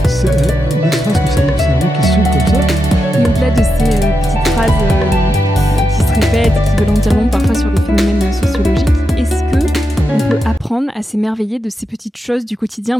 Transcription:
0.05 808-style bass B1, synth keys B2, string section D3 D4 F#4 B4, soft synth lead B4, nylon-string guitar B4, kick, closed hi-hat
0.27 synth keys D3, nylon-string guitar C#5, closed hi-hat
0.32 closed hi-hat
0.38 closed hi-hat
0.43 closed hi-hat
0.49 soft synth lead C#5, nylon-string guitar D5, closed hi-hat
0.70 synth keys D3, soft synth lead D5, closed hi-hat
0.83 nylon-string guitar E5
0.93 synth keys B2, snare, closed hi-hat
0.99 closed hi-hat
1.04 closed hi-hat
1.10 closed hi-hat
1.15 808-style bass B1, synth keys D3, soft synth lead C#5, nylon-string guitar F#5, kick, closed hi-hat
1.27 closed hi-hat
1.37 808-style bass B1, synth keys B2, nylon-string guitar C#5, kick, closed hi-hat
1.49 cross-stick
1.59 808-style bass D2, soft synth lead E5, nylon-string guitar E5, closed hi-hat
1.81 synth keys D3, string section A4, nylon-string guitar D5, soft synth lead F#5, closed hi-hat
2.03 808-style bass D2, synth keys F#3, nylon-string guitar E5, closed hi-hat
2.25 soft synth lead E5, nylon-string guitar F#5, closed hi-hat
2.33 closed hi-hat
2.40 closed hi-hat
2.47 808-style bass D2, synth keys F#3, soft synth lead D5, kick, closed hi-hat
2.55 closed hi-hat
2.59 nylon-string guitar D5, closed hi-hat
2.69 synth keys D3, nylon-string guitar D5, snare, closed hi-hat
2.77 closed hi-hat
2.84 closed hi-hat
2.91 808-style bass D3, synth keys F#3, soft synth lead C#5, kick, closed hi-hat
3.03 nylon-string guitar C#5
3.13 808-style bass A2, synth keys D3, nylon-string guitar C#5, closed hi-hat
3.25 808-style bass D2, kick, cross-stick, closed hi-hat
3.35 808-style bass D2, soft synth lead E5, closed hi-hat
3.57 808-style bass E1, synth keys E2, string section E3 D4 G4 B4, soft synth lead D5, nylon-string guitar E5, kick, closed hi-hat
3.79 synth keys D3, nylon-string guitar F#5, closed hi-hat
3.85 closed hi-hat
3.91 closed hi-hat
3.97 closed hi-hat
4.02 soft synth lead E5, nylon-string guitar G5, closed hi-hat
4.24 synth keys D3, soft synth lead F#5, closed hi-hat
4.36 nylon-string guitar A5
4.46 synth keys E2, snare, closed hi-hat
4.52 closed hi-hat
4.58 closed hi-hat
4.63 closed hi-hat
4.68 808-style bass E1, synth keys D3, soft synth lead E5, nylon-string guitar B5, kick, closed hi-hat
4.79 closed hi-hat
4.90 808-style bass E2, synth keys E2, nylon-string guitar G5, kick, closed hi-hat
5.02 cross-stick
5.11 808-style bass G1, soft synth lead G5, nylon-string guitar A5, closed hi-hat
5.34 synth keys G2, nylon-string guitar G5, soft synth lead A5, closed hi-hat
5.56 808-style bass G1, synth keys D3, nylon-string guitar F#5, open hi-hat
5.78 nylon-string guitar G5, soft synth lead G5, closed hi-hat
6.00 808-style bass D2, synth keys D3, soft synth lead E5, kick, closed hi-hat
6.08 closed hi-hat
6.12 nylon-string guitar E5, closed hi-hat
6.22 synth keys G2, soft synth lead D5, nylon-string guitar E5, snare, closed hi-hat
6.34 closed hi-hat
6.44 808-style bass G1, synth keys D3, kick, closed hi-hat
6.56 nylon-string guitar D5
6.66 synth keys G2, nylon-string guitar D5, closed hi-hat
6.78 808-style bass B1, kick, cross-stick, closed hi-hat
6.88 808-style bass G1, closed hi-hat
6.96 closed hi-hat
7.03 closed hi-hat
7.10 808-style bass B1, nylon-string guitar B3, kick, closed hi-hat
7.33 nylon-string guitar C#4, closed hi-hat
7.40 closed hi-hat
7.44 808-style bass B1, kick, closed hi-hat
7.55 nylon-string guitar D4, closed hi-hat
7.77 808-style bass B1, kick, closed hi-hat
7.88 nylon-string guitar E4
7.99 snare, closed hi-hat
8.21 nylon-string guitar F#4, closed hi-hat
8.43 808-style bass B1, nylon-string guitar C#4, kick, closed hi-hat
8.55 cross-stick
8.65 808-style bass B1, nylon-string guitar E4, closed hi-hat
8.77 808-style bass D2, kick
8.87 nylon-string guitar D4, kick, closed hi-hat
9.09 808-style bass D2, nylon-string guitar E4, kick, closed hi-hat
9.31 nylon-string guitar F#4, closed hi-hat
9.53 808-style bass D2, kick, closed hi-hat
9.61 closed hi-hat
9.65 nylon-string guitar D4, closed hi-hat
9.75 nylon-string guitar D4, snare, closed hi-hat
9.83 closed hi-hat
9.90 closed hi-hat
9.97 808-style bass D3, kick, closed hi-hat
10.09 nylon-string guitar C#4
10.19 808-style bass A2, nylon-string guitar C#4, closed hi-hat
10.31 cross-stick
10.41 808-style bass D2, closed hi-hat

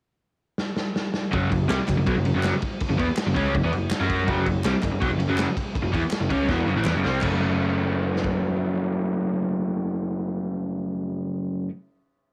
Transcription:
0.58 snare
0.77 snare
0.96 snare
1.14 snare
1.31 picked electric bass F#1, overdriven electric guitar F#2 C#3 F#3, kick, ride
1.51 picked electric bass F#1, overdriven electric guitar F#2 C#3, kick, ride
1.68 picked electric bass C2, overdriven electric guitar C3 G3, snare, clap, ride
1.79 muted overdriven electric guitar stroke, muted picked electric bass stroke
1.88 picked electric bass F#1, overdriven electric guitar F#2 C#3, kick, clap, ride
1.97 picked electric bass F#1, overdriven electric guitar F#2 C#3
2.06 picked electric bass B1, overdriven electric guitar B2 F#3, kick, ride
2.16 picked electric bass F#1, overdriven electric guitar F#2 C#3
2.25 picked electric bass F#1, overdriven electric guitar F#2 C#3, ride
2.34 picked electric bass F#1, overdriven electric guitar F#2 C#3 F#3
2.43 snare, clap, ride
2.62 kick, ride
2.80 kick, ride
2.90 picked electric bass F#1, overdriven electric guitar F#2 C#3
2.98 picked electric bass E2, overdriven electric guitar E3 B3, kick, ride
3.08 muted overdriven electric guitar stroke, muted picked electric bass stroke
3.17 snare, clap, ride
3.26 picked electric bass F#1, overdriven electric guitar F#2 C#3
3.35 picked electric bass C#2, overdriven electric guitar C#3 G#3 C#4, kick, ride
3.54 picked electric bass F#1, overdriven electric guitar F#2 C#3, kick, ride
3.63 picked electric bass E2, overdriven electric guitar E3 B3
3.73 picked electric bass F#1, overdriven electric guitar F#2 C#3, ride
3.90 snare, clap, ride
4.00 picked electric bass F#2, overdriven electric guitar F#3 C#4 F#4
4.10 kick, ride
4.27 picked electric bass F#1, overdriven electric guitar F#2 C#3 F#3, kick, ride
4.46 picked electric bass F#1, overdriven electric guitar F#2 C#3, kick, ride
4.64 picked electric bass C2, overdriven electric guitar C3 G3, snare, clap, ride
4.73 muted overdriven electric guitar stroke, muted picked electric bass stroke
4.82 picked electric bass F#1, overdriven electric guitar F#2 C#3, kick, clap, ride
4.91 picked electric bass F#1, overdriven electric guitar F#2 C#3
5.00 picked electric bass B1, overdriven electric guitar B2 F#3, kick, ride
5.09 picked electric bass F#1, overdriven electric guitar F#2 C#3
5.18 picked electric bass F#1, overdriven electric guitar F#2 C#3, ride
5.28 picked electric bass F#1, overdriven electric guitar F#2 C#3 F#3
5.38 snare, clap, ride
5.57 kick, ride
5.75 kick, ride
5.82 picked electric bass F#1, overdriven electric guitar F#2 C#3
5.92 picked electric bass E2, overdriven electric guitar E3 B3, kick, ride
6.02 muted overdriven electric guitar stroke, muted picked electric bass stroke
6.11 snare, clap, ride
6.20 picked electric bass F#1, overdriven electric guitar F#2 C#3
6.29 picked electric bass C#2, overdriven electric guitar C#3 G#3 C#4, kick, ride
6.47 picked electric bass E1, overdriven electric guitar E2 B2 E3, kick, snare
6.66 picked electric bass F#1, overdriven electric guitar F#2 C#3
6.75 picked electric bass A1, overdriven electric guitar A2 E3
6.84 picked electric bass E2, overdriven electric guitar E3 B3, snare, clap
6.94 picked electric bass F#1, overdriven electric guitar F#2 C#3
7.04 picked electric bass C2, overdriven electric guitar C3 G3 C4, snare
7.21 picked electric bass F#1, overdriven electric guitar F#2 C#3 F#3 A3 C#4, kick, clap, crash
8.16 snare
8.24 kick

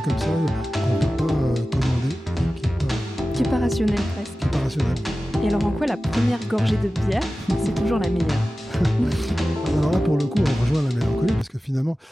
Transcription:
Already playing: fm electric piano A3 C4 E4 G4 A5
0.10 analog synth bass A2, kick, closed hi-hat
0.21 analog synth bass G2, fm electric piano G5, snare, closed hi-hat
0.48 analog synth bass A2, kick, closed hi-hat
0.64 closed hi-hat
0.74 analog synth bass G2, fm electric piano A3 E4 E5, snare, clap, closed hi-hat
0.91 fm electric piano D4 G4
1.02 analog synth bass A1, fm electric piano E4 A4, kick, closed hi-hat
1.18 fm electric piano G4 C5, closed hi-hat
1.29 analog synth bass F1, fm electric piano A3 C4 E4 G4, kick, closed hi-hat
1.56 closed hi-hat
1.72 analog synth bass G1, kick, closed hi-hat
1.82 analog synth bass F2, snare, clap, closed hi-hat
2.10 analog synth bass F2, closed hi-hat
2.26 analog synth bass F2, closed hi-hat
2.37 analog synth bass E2, kick, snare, closed hi-hat
2.64 analog synth bass F2, kick, closed hi-hat
2.80 kick, closed hi-hat
2.90 snare, clap, closed hi-hat
3.18 analog synth bass F1, fm electric piano A3 C4 E4 G4, closed hi-hat
3.34 analog synth bass C2, closed hi-hat
3.44 analog synth bass F1, fm electric piano A3 C4 E4 G4, kick, closed hi-hat
3.72 kick, closed hi-hat
3.88 analog synth bass F1, kick, closed hi-hat
3.97 analog synth bass F2, snare, clap, closed hi-hat
4.26 analog synth bass F2, closed hi-hat
4.42 analog synth bass F2, kick, closed hi-hat
4.53 analog synth bass C2, snare, closed hi-hat
4.80 analog synth bass F2, kick, closed hi-hat
4.96 closed hi-hat
5.06 analog synth bass F1, snare, clap, closed hi-hat
5.34 analog synth bass A1, fm electric piano A3 C4 E4 G4, kick, closed hi-hat
5.50 closed hi-hat
5.61 kick, closed hi-hat
5.88 closed hi-hat
6.04 analog synth bass A1, kick, closed hi-hat
6.14 analog synth bass A2, snare, clap, closed hi-hat
6.42 analog synth bass A2, closed hi-hat
6.58 analog synth bass A2, closed hi-hat
6.68 analog synth bass A2, kick, snare, closed hi-hat
6.96 analog synth bass A2, kick, closed hi-hat
7.12 kick, closed hi-hat
7.22 snare, clap, closed hi-hat
7.49 analog synth bass A1, fm electric piano A3 C4 E4 G4, closed hi-hat
7.66 analog synth bass E1, closed hi-hat
7.76 analog synth bass A1, fm electric piano A3 C4 E4 G4, kick, closed hi-hat
8.04 kick, closed hi-hat
8.20 analog synth bass A1, kick, closed hi-hat
8.30 analog synth bass A2, snare, clap, closed hi-hat
8.58 analog synth bass A2, open hi-hat
8.74 analog synth bass A2, kick, closed hi-hat
8.85 analog synth bass A2, snare, closed hi-hat
9.02 analog synth bass D2
9.12 kick, closed hi-hat
9.28 analog synth bass E2, closed hi-hat
9.38 analog synth bass E2, fm electric piano G4 C5, snare, clap, closed hi-hat
9.56 fm electric piano E4 A4
9.66 analog synth bass G1, fm electric piano D4 G4, kick, open hi-hat
9.82 analog synth bass F1, fm electric piano A3 E4, closed hi-hat
9.92 analog synth bass A#1, fm electric piano C4 D4 F4 G4, kick, closed hi-hat
10.20 analog synth bass A#2, closed hi-hat
10.36 analog synth bass A#2, kick, closed hi-hat
10.46 analog synth bass A#1, snare, clap, closed hi-hat
10.75 open hi-hat
10.91 closed hi-hat
11.01 analog synth bass A1, fm electric piano A3 C4 E4 G4, kick, snare, closed hi-hat
11.28 analog synth bass A2, kick, closed hi-hat

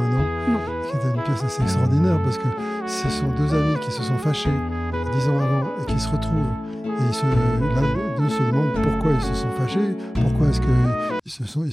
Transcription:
Already playing: nylon-string guitar F#3 B3 D4 F#4, trumpet G#4
0.18 upright bass E2, nylon-string guitar E3 B3 E4 G#4
0.66 nylon-string guitar E3 B3 E4 G#4, trumpet B4
0.90 trumpet C#5
1.14 nylon-string guitar E3 B3 E4 G#4, trumpet E4
1.41 trumpet G#4
1.59 upright bass F#2, nylon-string guitar F#2 C#3 F#3 A3 C#4 F#4, brass ensemble F#3 C#4 A4, trumpet A4
1.87 trumpet A4
2.08 nylon-string guitar F#3 A3 C#4 F#4
2.55 nylon-string guitar F#3 A3 C#4 F#4, trumpet G#4
2.82 trumpet F#4
3.02 upright bass D2, brass ensemble D3 A3 F#4, nylon-string guitar D3 F#3 A3 D4 F#4
3.28 trumpet F#4
3.50 nylon-string guitar F#3 A3 D4 F#4, trumpet D5
3.75 nylon-string guitar A3 D4 F#4, trumpet B4
3.98 nylon-string guitar F#3 A3 D4 F#4, trumpet F#4
4.23 trumpet G#4
4.43 upright bass E2, brass ensemble E3 D4 G#4, nylon-string guitar E3 B3 D4 G#4
4.71 trumpet G#4
4.93 nylon-string guitar E3 B3 D4 G#4, trumpet B4
5.05 trumpet B4
5.15 nylon-string guitar B3 D4 G#4
5.40 nylon-string guitar E3 B3 D4 G#4, trumpet D5
5.62 nylon-string guitar B3 D4 G#4, trumpet B4
5.85 upright bass A1, nylon-string guitar A2 E3 A3 C#4 E4 A4, brass ensemble A3 C#4 E4, trumpet A4
6.36 nylon-string guitar A3 C#4 E4 A4
6.84 nylon-string guitar A3 C#4 E4 A4
6.88 trumpet G#4
7.12 trumpet A4
7.29 upright bass A1, nylon-string guitar A2 E3 A3 C#4 E4 A4, brass ensemble A3 C#4 E4
7.36 trumpet A4
7.61 trumpet B4
7.79 nylon-string guitar A3 C#4 E4 A4, trumpet B4
7.95 trumpet C#5
8.19 trumpet A4
8.26 nylon-string guitar A3 C#4 E4 A4, trumpet A4
8.53 trumpet B4
8.72 upright bass F#1, nylon-string guitar F#2 C#3 F#3 A3 C#4, brass ensemble F#3 A4
8.76 nylon-string guitar F#4, trumpet A4
9.02 trumpet A4
9.22 nylon-string guitar F#3 A3 C#4 F#4, trumpet F#4
9.69 nylon-string guitar F#3 A3 C#4 F#4
10.12 upright bass B1, nylon-string guitar B2 F#3 A3, brass ensemble A3 B3 D#4
10.17 nylon-string guitar D#4 F#4
10.40 trumpet F#4
10.62 nylon-string guitar F#3 A3 D#4 F#4
10.85 nylon-string guitar A3 D#4 F#4, trumpet D#5
11.09 nylon-string guitar F#3 A3 D#4 F#4, trumpet B4

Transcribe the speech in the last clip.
un non, non, qui était une pièce assez extraordinaire parce que ce sont deux amis qui se sont fâchés dix ans avant et qui se retrouvent et l'un d'eux se demande pourquoi ils se sont fâchés, pourquoi est-ce qu'ils se sont, ils